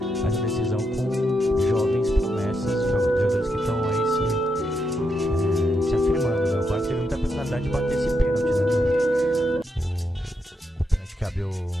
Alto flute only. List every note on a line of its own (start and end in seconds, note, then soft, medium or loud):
0.00 0.78 F#4 medium
1.04 2.25 G4 medium
2.23 2.61 A4 medium
2.61 3.42 B4 medium
3.40 4.62 A4 medium
4.60 4.99 F#4 medium
4.98 5.75 G4 medium
5.75 6.15 G4 medium
6.13 6.52 B4 medium
6.50 7.03 A4 medium
7.29 7.64 A#4 medium
7.68 9.58 B4 medium
9.56 9.62 C#5 medium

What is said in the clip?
essa decisão com jovens promessas, jogadores que estão aí se, é, se afirmando, né? O Barco teve muita personalidade de bater esse pênalti, né? o, o pênalti que abriu,